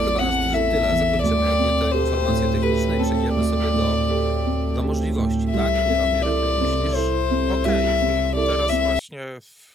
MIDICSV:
0, 0, Header, 1, 5, 480
1, 0, Start_track
1, 0, Key_signature, 0, "minor"
1, 0, Tempo, 694444
1, 854, Time_signature, 3, 2, 24, 8
1, 1822, Tempo, 723764
1, 3742, Tempo, 703400
1, 6104, End_track
2, 0, Start_track
2, 0, Title_t, "Violin"
2, 0, Program_c, 0, 40
2, 0, Note_on_c, 0, 74, 66
2, 133, Note_on_c, 0, 78, 65
2, 143, Note_off_c, 0, 74, 0
2, 370, Note_on_c, 0, 76, 59
2, 380, Note_off_c, 0, 78, 0
2, 838, Note_off_c, 0, 76, 0
2, 842, Note_on_c, 0, 74, 76
2, 1321, Note_on_c, 0, 72, 70
2, 1331, Note_off_c, 0, 74, 0
2, 1815, Note_on_c, 0, 71, 58
2, 1825, Note_off_c, 0, 72, 0
2, 2059, Note_on_c, 0, 69, 58
2, 2069, Note_off_c, 0, 71, 0
2, 2289, Note_off_c, 0, 69, 0
2, 2293, Note_on_c, 0, 74, 59
2, 3236, Note_off_c, 0, 74, 0
2, 3727, Note_on_c, 0, 76, 63
2, 4216, Note_on_c, 0, 74, 67
2, 4227, Note_off_c, 0, 76, 0
2, 4707, Note_on_c, 0, 72, 61
2, 4717, Note_off_c, 0, 74, 0
2, 5184, Note_on_c, 0, 76, 65
2, 5194, Note_off_c, 0, 72, 0
2, 5665, Note_off_c, 0, 76, 0
2, 5668, Note_on_c, 0, 74, 69
2, 5901, Note_on_c, 0, 76, 72
2, 5911, Note_off_c, 0, 74, 0
2, 6104, Note_off_c, 0, 76, 0
2, 6104, End_track
3, 0, Start_track
3, 0, Title_t, "Felt piano"
3, 0, Program_c, 1, 0
3, 0, Control_c, 1, 64, 127
3, 0, Note_on_c, 1, 33, 41
3, 0, Note_on_c, 1, 40, 34
3, 0, Note_on_c, 1, 60, 31
3, 0, Note_on_c, 1, 64, 32
3, 0, Note_on_c, 1, 69, 39
3, 119, Note_off_c, 1, 64, 0
3, 121, Note_off_c, 1, 69, 0
3, 144, Note_off_c, 1, 60, 0
3, 144, Note_on_c, 1, 60, 39
3, 373, Note_on_c, 1, 64, 37
3, 379, Note_on_c, 1, 69, 39
3, 522, Note_off_c, 1, 60, 0
3, 589, Note_off_c, 1, 64, 0
3, 592, Note_off_c, 1, 69, 0
3, 618, Note_off_c, 1, 40, 0
3, 618, Note_on_c, 1, 40, 38
3, 829, Note_off_c, 1, 33, 0
3, 854, Note_on_c, 1, 38, 51
3, 855, Note_off_c, 1, 40, 0
3, 868, Control_c, 1, 64, 0
3, 983, Control_c, 1, 64, 127
3, 1098, Note_on_c, 1, 60, 41
3, 1335, Note_on_c, 1, 67, 40
3, 1342, Note_on_c, 1, 69, 40
3, 1485, Note_off_c, 1, 60, 0
3, 1555, Note_off_c, 1, 67, 0
3, 1559, Note_off_c, 1, 69, 0
3, 1578, Note_on_c, 1, 45, 39
3, 1819, Note_on_c, 1, 67, 34
3, 1821, Note_on_c, 1, 69, 36
3, 1963, Note_off_c, 1, 45, 0
3, 2035, Note_off_c, 1, 67, 0
3, 2036, Note_off_c, 1, 69, 0
3, 2058, Note_on_c, 1, 60, 34
3, 2278, Note_off_c, 1, 38, 0
3, 2302, Note_on_c, 1, 38, 38
3, 2316, Control_c, 1, 64, 0
3, 2447, Control_c, 1, 64, 127
3, 2448, Note_off_c, 1, 60, 0
3, 2552, Note_on_c, 1, 45, 27
3, 2789, Note_on_c, 1, 67, 29
3, 2794, Note_on_c, 1, 69, 29
3, 2929, Note_off_c, 1, 45, 0
3, 3000, Note_off_c, 1, 67, 0
3, 3003, Note_off_c, 1, 69, 0
3, 3030, Note_on_c, 1, 60, 26
3, 3271, Note_on_c, 1, 67, 22
3, 3273, Note_on_c, 1, 69, 26
3, 3410, Note_off_c, 1, 60, 0
3, 3484, Note_off_c, 1, 67, 0
3, 3485, Note_off_c, 1, 69, 0
3, 3509, Note_on_c, 1, 45, 25
3, 3715, Note_off_c, 1, 38, 0
3, 3746, Note_off_c, 1, 45, 0
3, 3746, Note_on_c, 1, 36, 39
3, 3757, Control_c, 1, 64, 0
3, 3875, Control_c, 1, 64, 127
3, 3987, Note_on_c, 1, 60, 33
3, 4231, Note_on_c, 1, 64, 36
3, 4237, Note_on_c, 1, 69, 35
3, 4372, Note_off_c, 1, 60, 0
3, 4445, Note_off_c, 1, 64, 0
3, 4448, Note_off_c, 1, 69, 0
3, 4476, Note_on_c, 1, 48, 35
3, 4714, Note_on_c, 1, 64, 36
3, 4716, Note_on_c, 1, 69, 37
3, 4855, Note_off_c, 1, 48, 0
3, 4926, Note_off_c, 1, 64, 0
3, 4927, Note_off_c, 1, 69, 0
3, 4952, Note_on_c, 1, 60, 37
3, 5160, Note_off_c, 1, 36, 0
3, 5191, Note_on_c, 1, 36, 54
3, 5197, Control_c, 1, 64, 0
3, 5309, Control_c, 1, 64, 127
3, 5333, Note_off_c, 1, 60, 0
3, 5438, Note_on_c, 1, 48, 37
3, 5677, Note_on_c, 1, 64, 40
3, 5679, Note_on_c, 1, 69, 45
3, 5816, Note_off_c, 1, 48, 0
3, 5887, Note_off_c, 1, 64, 0
3, 5888, Note_off_c, 1, 69, 0
3, 5912, Note_on_c, 1, 60, 42
3, 6104, Note_off_c, 1, 36, 0
3, 6104, Note_off_c, 1, 60, 0
3, 6104, End_track
4, 0, Start_track
4, 0, Title_t, "Harmonium"
4, 0, Program_c, 2, 20
4, 0, Note_on_c, 2, 57, 29
4, 0, Note_on_c, 2, 60, 29
4, 0, Note_on_c, 2, 69, 32
4, 828, Note_off_c, 2, 60, 0
4, 828, Note_off_c, 2, 69, 0
4, 830, Note_off_c, 2, 57, 0
4, 853, Note_on_c, 2, 60, 46
4, 854, Note_on_c, 2, 67, 45
4, 860, Note_on_c, 2, 57, 47
4, 3715, Note_off_c, 2, 60, 0
4, 3719, Note_off_c, 2, 57, 0
4, 3735, Note_on_c, 2, 57, 39
4, 3740, Note_on_c, 2, 72, 39
4, 3741, Note_on_c, 2, 64, 38
4, 3742, Note_off_c, 2, 67, 0
4, 6104, Note_off_c, 2, 57, 0
4, 6104, Note_off_c, 2, 64, 0
4, 6104, Note_off_c, 2, 72, 0
4, 6104, End_track
5, 0, Start_track
5, 0, Title_t, "Sub bass"
5, 0, Program_c, 3, 38
5, 0, Note_on_c, 3, 33, 50
5, 850, Note_on_c, 3, 38, 56
5, 861, Note_off_c, 3, 33, 0
5, 3738, Note_on_c, 3, 36, 52
5, 3748, Note_off_c, 3, 38, 0
5, 6104, Note_off_c, 3, 36, 0
5, 6104, End_track
0, 0, End_of_file